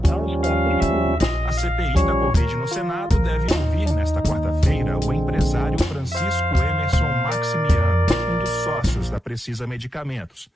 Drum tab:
HH |xxxxxxxxxxxx|xxxxxxxxxxxx|
SD |---o-----o--|---o-----o-o|
BD |o----oo-o---|o----oo-o---|